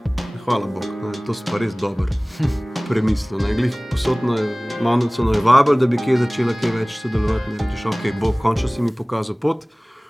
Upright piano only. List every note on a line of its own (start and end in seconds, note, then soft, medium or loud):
0.00 0.39 A#2 loud
0.00 0.39 G#3 medium
0.00 0.39 C4 medium
0.00 0.39 D4 medium
0.00 0.39 G4 loud
0.49 0.79 A#2 medium
0.49 0.79 G#3 medium
0.49 0.80 C4 medium
0.49 0.80 D4 medium
0.49 0.80 G4 medium
0.81 2.32 G#2 medium
0.81 2.32 G#3 medium
0.81 2.32 D#4 medium
0.81 2.32 G4 loud
2.43 3.33 G#2 medium
2.43 3.34 G#3 medium
2.43 3.34 D#4 medium
2.43 3.34 G4 loud
3.40 4.00 A#2 medium
3.40 4.00 G#3 medium
3.40 4.01 C4 medium
3.40 4.01 D4 medium
3.40 4.01 G4 loud
4.04 5.55 A#2 loud
4.04 5.55 G#3 medium
4.04 5.55 C4 medium
4.04 5.55 D4 medium
4.04 5.55 G5 loud
5.65 5.96 A#2 medium
5.65 5.96 G#3 medium
5.65 5.96 C4 medium
5.65 5.96 D4 medium
5.65 5.96 G4 medium
5.97 7.48 G#2 medium
5.97 7.48 G#3 medium
5.97 7.49 D#4 medium
5.97 7.49 G5 loud
7.59 8.50 G#2 loud
7.59 8.50 G#3 medium
7.59 8.50 D#4 medium
7.59 8.50 G5 loud
8.56 8.89 A#2 medium
8.56 8.89 G#3 medium
8.56 8.89 C4 medium
8.56 8.89 D4 medium
8.56 8.89 G4 loud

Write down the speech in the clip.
hvala Bogu, no, to si pa res dober. Premislil, ne, glih posodno, malo so noj vabili, da bi kje začela kaj več sodelovati. Ne rečeš, ok, bo, končno si mi pokazal pot,